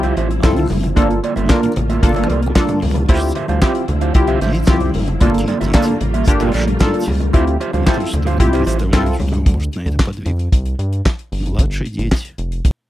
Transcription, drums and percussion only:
0.03 closed hi-hat
0.17 closed hi-hat, muted conga
0.31 closed hi-hat
0.44 kick, snare, clap, muted conga, high conga
0.56 closed hi-hat
0.70 open hi-hat, muted conga, high conga, low conga
0.83 closed hi-hat, low conga
0.96 kick, closed hi-hat, muted conga
1.10 closed hi-hat
1.24 closed hi-hat
1.36 closed hi-hat, high conga
1.49 kick, snare, clap, muted conga
1.63 closed hi-hat
1.76 closed hi-hat, muted conga, low conga
1.90 closed hi-hat
2.03 kick, closed hi-hat
2.16 closed hi-hat
2.30 closed hi-hat
2.42 closed hi-hat
2.56 kick, snare, clap, muted conga, high conga
2.69 closed hi-hat
2.82 open hi-hat, high conga, low conga
2.95 closed hi-hat, low conga
3.09 kick, closed hi-hat, muted conga
3.22 closed hi-hat
3.35 closed hi-hat, muted conga
3.48 closed hi-hat, high conga
3.62 kick, snare, clap
3.75 closed hi-hat
3.88 closed hi-hat, muted conga, low conga
4.01 closed hi-hat
4.14 kick, closed hi-hat, muted conga
4.27 closed hi-hat
4.41 closed hi-hat
4.55 closed hi-hat
4.67 kick, snare, clap, muted conga, high conga
4.80 closed hi-hat
4.94 open hi-hat, muted conga, high conga, low conga
5.08 closed hi-hat, low conga
5.21 kick, closed hi-hat, muted conga
5.34 closed hi-hat
5.48 closed hi-hat, muted conga
5.61 closed hi-hat, high conga
5.74 kick, snare, clap, muted conga
5.87 closed hi-hat
6.01 closed hi-hat, muted conga, low conga
6.14 closed hi-hat
6.28 kick, closed hi-hat, muted conga
6.41 closed hi-hat
6.54 closed hi-hat, muted conga
6.68 closed hi-hat
6.81 kick, snare, clap, high conga
6.94 closed hi-hat
7.07 open hi-hat, muted conga, high conga, low conga
7.20 closed hi-hat, low conga
7.33 kick, closed hi-hat, muted conga
7.47 closed hi-hat
7.61 closed hi-hat, muted conga
7.73 closed hi-hat, high conga
7.87 kick, snare, clap, muted conga
8.00 closed hi-hat
8.13 closed hi-hat, muted conga, low conga
8.27 closed hi-hat
8.40 kick, closed hi-hat, muted conga
8.53 closed hi-hat
8.66 closed hi-hat, muted conga
8.80 closed hi-hat
8.93 kick, snare, clap, high conga
9.06 closed hi-hat
9.20 open hi-hat, muted conga, high conga, low conga
9.33 closed hi-hat, low conga
9.46 kick, closed hi-hat
9.60 closed hi-hat
9.73 closed hi-hat
9.87 closed hi-hat
9.99 kick, snare, clap
10.13 closed hi-hat
10.26 closed hi-hat
10.39 closed hi-hat
10.52 kick, closed hi-hat
10.66 closed hi-hat
10.79 closed hi-hat
10.93 closed hi-hat
11.06 kick, snare, clap
11.19 closed hi-hat
11.32 open hi-hat
11.46 closed hi-hat
11.59 kick, closed hi-hat
11.72 closed hi-hat
11.85 closed hi-hat
11.99 closed hi-hat
12.12 kick, snare, clap
12.25 closed hi-hat
12.38 closed hi-hat
12.52 closed hi-hat
12.65 kick, closed hi-hat

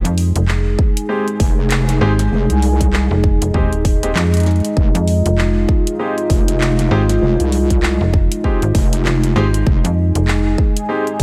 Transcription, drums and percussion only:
0.05 closed hi-hat
0.18 open hi-hat
0.36 closed hi-hat
0.48 clap
0.79 kick
0.97 closed hi-hat
1.28 closed hi-hat
1.40 kick, open hi-hat
1.71 clap, closed hi-hat
1.89 snare, closed hi-hat
2.19 snare, closed hi-hat
2.50 closed hi-hat
2.62 open hi-hat
2.81 kick, closed hi-hat
2.93 clap
3.24 kick
3.42 closed hi-hat
3.54 kick
3.73 closed hi-hat
3.85 kick, open hi-hat
4.03 closed hi-hat
4.16 clap, snare
4.34 closed hi-hat
4.37 closed hi-hat
4.40 closed hi-hat
4.43 snare, closed hi-hat
4.46 closed hi-hat
4.51 closed hi-hat
4.56 closed hi-hat
4.60 closed hi-hat
4.65 closed hi-hat
4.77 kick
4.95 closed hi-hat
5.08 open hi-hat
5.26 closed hi-hat
5.38 clap
5.69 kick
5.87 closed hi-hat
6.18 closed hi-hat
6.30 kick, open hi-hat
6.48 closed hi-hat
6.61 clap
6.79 snare, closed hi-hat
7.09 snare, closed hi-hat
7.40 closed hi-hat
7.52 open hi-hat
7.70 kick, closed hi-hat
7.83 clap
8.14 kick
8.32 closed hi-hat
8.44 kick
8.62 closed hi-hat
8.75 kick, open hi-hat
8.93 closed hi-hat
9.05 clap, snare
9.24 closed hi-hat
9.36 snare
9.54 closed hi-hat
9.67 kick
9.85 closed hi-hat
10.15 closed hi-hat
10.28 clap
10.58 kick
10.77 closed hi-hat
11.07 closed hi-hat
11.20 kick, open hi-hat

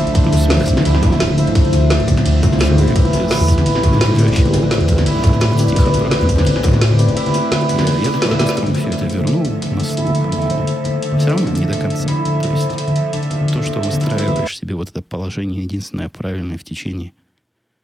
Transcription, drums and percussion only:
0.07 closed hi-hat
0.15 kick, closed hi-hat, ride
0.24 closed hi-hat, muted conga, high conga
0.33 closed hi-hat, cabasa
0.50 snare, closed hi-hat, ride, muted conga, high conga
0.60 closed hi-hat
0.68 kick, closed hi-hat, cabasa
0.77 snare, closed hi-hat, high conga, cabasa
0.85 closed hi-hat, ride, muted conga
0.95 snare
1.03 kick, closed hi-hat, high conga, cabasa
1.12 snare, muted conga, cabasa
1.20 snare, closed hi-hat, ride
1.30 high conga
1.38 closed hi-hat, cabasa
1.47 closed hi-hat, muted conga
1.55 kick, closed hi-hat, ride
1.65 closed hi-hat, high conga
1.73 closed hi-hat, muted conga, cabasa
1.90 snare, closed hi-hat, ride, high conga
2.00 closed hi-hat
2.08 kick, closed hi-hat, muted conga, cabasa
2.17 snare, closed hi-hat, high conga, cabasa
2.26 closed hi-hat, ride
2.36 muted conga
2.43 kick, closed hi-hat, high conga, cabasa
2.53 snare, cabasa
2.61 snare, closed hi-hat, ride
2.70 muted conga, high conga
2.78 closed hi-hat, cabasa
2.88 closed hi-hat
2.96 kick, closed hi-hat, ride
3.05 closed hi-hat, muted conga, high conga
3.13 closed hi-hat, cabasa
3.30 snare, closed hi-hat, ride, high conga
3.40 closed hi-hat, muted conga
3.48 kick, closed hi-hat, cabasa
3.58 snare, closed hi-hat, high conga, cabasa
3.66 closed hi-hat, ride, muted conga
3.75 snare
3.83 kick, closed hi-hat, high conga, cabasa
3.93 snare, cabasa
4.01 snare, closed hi-hat, ride, muted conga
4.11 high conga
4.19 closed hi-hat, cabasa
4.28 closed hi-hat, muted conga
4.36 kick, closed hi-hat, ride
4.45 closed hi-hat, high conga
4.54 closed hi-hat, cabasa
4.63 muted conga
4.71 snare, closed hi-hat, ride, high conga
4.80 closed hi-hat
4.89 kick, closed hi-hat, muted conga, cabasa
4.98 snare, closed hi-hat, high conga, cabasa
5.06 closed hi-hat, ride
5.23 kick, closed hi-hat, muted conga, high conga, cabasa
5.33 snare, cabasa
5.41 snare, closed hi-hat, ride
5.50 muted conga, high conga
5.59 closed hi-hat, cabasa
5.68 closed hi-hat
5.76 kick, closed hi-hat, ride
5.85 closed hi-hat, muted conga, high conga
5.94 closed hi-hat, cabasa
6.11 snare, closed hi-hat, ride, muted conga, high conga
6.21 closed hi-hat
6.29 kick, closed hi-hat, cabasa
6.38 snare, closed hi-hat, high conga, cabasa
6.46 closed hi-hat, ride, muted conga
6.56 snare
6.64 kick, closed hi-hat, high conga, cabasa
6.73 snare, muted conga, cabasa
6.81 snare, closed hi-hat, ride
6.91 high conga
6.99 closed hi-hat, cabasa
7.08 closed hi-hat, muted conga
7.17 closed hi-hat, ride
7.26 closed hi-hat, high conga
7.34 closed hi-hat, muted conga, cabasa
7.51 snare, closed hi-hat, ride, high conga
7.61 closed hi-hat
7.69 closed hi-hat, muted conga, cabasa
7.79 snare, closed hi-hat, high conga, cabasa
7.87 closed hi-hat, ride
7.96 muted conga
8.04 closed hi-hat, high conga, cabasa
8.14 snare, cabasa
8.22 snare, closed hi-hat, ride
8.31 snare, muted conga, high conga
8.39 snare, closed hi-hat, cabasa
8.49 snare, closed hi-hat
8.57 closed hi-hat
8.66 closed hi-hat, muted conga, high conga
8.75 closed hi-hat
8.91 closed hi-hat, high conga
9.01 muted conga
9.10 closed hi-hat
9.18 high conga
9.27 closed hi-hat, muted conga
9.45 closed hi-hat, high conga
9.62 closed hi-hat, muted conga
9.71 high conga
9.80 closed hi-hat
9.89 closed hi-hat, muted conga
9.97 closed hi-hat
10.07 closed hi-hat, high conga
10.15 closed hi-hat
10.24 muted conga
10.32 closed hi-hat, high conga
10.42 closed hi-hat
10.50 closed hi-hat, muted conga
10.60 high conga
10.67 closed hi-hat
10.84 closed hi-hat, muted conga, high conga
11.03 closed hi-hat
11.12 muted conga, high conga
11.20 closed hi-hat
11.29 closed hi-hat
11.38 closed hi-hat
11.47 closed hi-hat, muted conga, high conga
11.55 closed hi-hat
11.73 closed hi-hat, muted conga, high conga
11.90 closed hi-hat
12.00 high conga
12.08 closed hi-hat, muted conga
12.25 closed hi-hat, high conga
12.35 muted conga
12.43 closed hi-hat
12.52 high conga
12.61 closed hi-hat
12.70 closed hi-hat, muted conga
12.78 closed hi-hat
12.87 closed hi-hat, high conga
12.96 closed hi-hat, muted conga
13.13 closed hi-hat, high conga
13.23 closed hi-hat
13.30 closed hi-hat, muted conga
13.41 high conga
13.48 closed hi-hat
13.58 muted conga
13.66 closed hi-hat, high conga
13.83 closed hi-hat
13.93 muted conga, high conga
14.01 closed hi-hat
14.10 closed hi-hat
14.18 closed hi-hat
14.28 closed hi-hat, muted conga, high conga
14.36 closed hi-hat

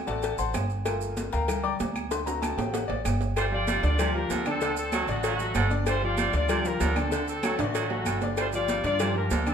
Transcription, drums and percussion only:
0.07 cowbell, maracas
0.23 cowbell, high conga, low agogo, maracas
0.38 high conga, low agogo, maracas
0.54 cowbell, high conga, low timbale, low agogo, claves, maracas
0.70 maracas
0.86 cowbell, high conga, low agogo, claves, maracas
1.01 high conga, maracas
1.17 cowbell, high conga, low timbale, low agogo, maracas
1.33 cowbell, high conga, maracas
1.48 cowbell, high conga, low conga, low agogo, claves, maracas
1.64 high conga, low conga
1.80 cowbell, high conga, low timbale, low agogo, maracas
1.95 high conga, low agogo, claves, maracas
2.11 cowbell, high conga, high timbale, maracas
2.27 high conga, high timbale, maracas
2.43 cowbell, high conga, high timbale, low agogo, claves, maracas
2.58 cowbell, high conga, low timbale, maracas
2.74 cowbell, high conga, low timbale, low agogo, maracas
2.90 high conga, low timbale, low agogo
3.05 cowbell, high conga, low timbale, low agogo, claves, maracas
3.21 low timbale, maracas
3.36 cowbell, high conga, low agogo, claves, maracas
3.52 high conga
3.67 cowbell, high conga, low timbale, low agogo, maracas
3.83 cowbell, high conga, maracas
3.99 cowbell, high conga, low conga, low agogo, claves, maracas
4.15 high conga
4.30 cowbell, high conga, low timbale, low agogo, maracas
4.46 high conga, low agogo, claves, maracas
4.61 cowbell, high conga, maracas
4.77 high conga, maracas
4.92 cowbell, high conga, low timbale, low agogo, claves, maracas
5.08 cowbell, high conga, maracas
5.23 cowbell, high conga, low agogo, maracas
5.39 high conga, low agogo, maracas
5.55 cowbell, high conga, low timbale, low agogo, claves, maracas
5.71 high conga, maracas
5.86 cowbell, high conga, low agogo, claves, maracas
6.02 high conga
6.18 cowbell, high conga, low timbale, low agogo, maracas
6.33 cowbell, high conga, maracas
6.49 cowbell, high conga, low conga, low agogo, claves, maracas
6.64 high conga, maracas
6.80 cowbell, high conga, low timbale, low agogo, maracas
6.96 high conga, low agogo, claves, maracas
7.12 cowbell, high conga, maracas
7.27 high conga, maracas
7.43 cowbell, high conga, high timbale, low agogo, claves, maracas
7.59 cowbell, high conga, high timbale, maracas
7.74 cowbell, high conga, low agogo, maracas
7.90 high conga, low timbale, low agogo
8.05 cowbell, high conga, low agogo, claves, maracas
8.22 low timbale, maracas
8.37 cowbell, high conga, low agogo, claves, maracas
8.53 high conga, maracas
8.68 cowbell, high conga, low timbale, low agogo, maracas
8.84 cowbell, high conga, maracas
8.99 cowbell, high conga, low conga, low agogo, claves, maracas
9.16 high conga, low conga
9.31 cowbell, high conga, low timbale, low agogo, maracas
9.46 high conga, low agogo, claves, maracas

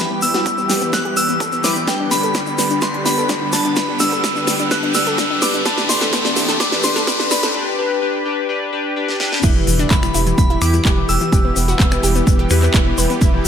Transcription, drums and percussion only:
0.22 open hi-hat, shaker
0.34 snare, closed hi-hat, shaker
0.46 kick, closed hi-hat, shaker
0.58 shaker
0.69 snare, open hi-hat, shaker
0.81 closed hi-hat, shaker
0.93 kick, snare, closed hi-hat, shaker
1.05 closed hi-hat
1.17 open hi-hat, shaker
1.29 closed hi-hat, shaker
1.40 kick, closed hi-hat, shaker
1.52 closed hi-hat, shaker
1.64 snare, open hi-hat, shaker
1.76 closed hi-hat, shaker
1.88 kick, snare, closed hi-hat, shaker
2.11 snare, open hi-hat, shaker
2.23 closed hi-hat, shaker
2.34 kick, snare, closed hi-hat, shaker
2.46 shaker
2.58 snare, open hi-hat, shaker
2.70 closed hi-hat, shaker
2.82 kick, snare, closed hi-hat, shaker
2.94 closed hi-hat
3.06 snare, open hi-hat, shaker
3.18 closed hi-hat, shaker
3.29 kick, snare, closed hi-hat, shaker
3.52 snare, open hi-hat, shaker
3.65 closed hi-hat, shaker
3.76 kick, snare, closed hi-hat, shaker
3.99 snare, open hi-hat, shaker
4.12 closed hi-hat, shaker
4.24 kick, snare, closed hi-hat, shaker
4.36 shaker
4.47 snare, open hi-hat, shaker
4.59 closed hi-hat, shaker
4.71 kick, snare, closed hi-hat, shaker
4.83 closed hi-hat
4.94 snare, open hi-hat, shaker
5.07 closed hi-hat, shaker
5.18 kick, snare, closed hi-hat, shaker
5.42 snare, open hi-hat, shaker
5.54 closed hi-hat, shaker
5.65 kick, snare, closed hi-hat, shaker
5.78 snare
5.89 snare, open hi-hat, shaker
6.01 snare, closed hi-hat, shaker
6.13 kick, snare, closed hi-hat, shaker
6.25 snare, shaker
6.36 snare, open hi-hat, shaker
6.49 snare, closed hi-hat, shaker
6.60 kick, snare, closed hi-hat, shaker
6.72 snare, closed hi-hat
6.83 snare, open hi-hat, shaker
6.96 snare, closed hi-hat, shaker
7.07 kick, snare, closed hi-hat, shaker
7.20 snare
7.31 snare, open hi-hat, shaker
7.43 snare, closed hi-hat, shaker
9.09 snare
9.20 snare
9.32 snare
9.43 kick, closed hi-hat, crash, shaker
9.67 open hi-hat, shaker
9.79 closed hi-hat, shaker
9.91 kick, clap, closed hi-hat, shaker
10.03 finger snap, shaker
10.14 open hi-hat, shaker
10.26 closed hi-hat, shaker
10.38 kick, closed hi-hat, shaker
10.50 closed hi-hat
10.62 finger snap, open hi-hat, shaker
10.73 closed hi-hat, shaker
10.85 kick, clap, closed hi-hat, shaker
11.09 open hi-hat, shaker
11.21 closed hi-hat, shaker
11.32 kick, closed hi-hat, shaker
11.56 open hi-hat, shaker
11.68 closed hi-hat, shaker
11.80 kick, clap, closed hi-hat, shaker
11.92 finger snap, shaker
12.03 open hi-hat, shaker
12.15 closed hi-hat, shaker
12.27 kick, closed hi-hat, shaker
12.39 closed hi-hat
12.50 finger snap, open hi-hat, shaker
12.63 clap, closed hi-hat, shaker
12.74 kick, clap, closed hi-hat, shaker
12.98 open hi-hat, shaker
13.10 closed hi-hat, shaker
13.21 kick, closed hi-hat, shaker

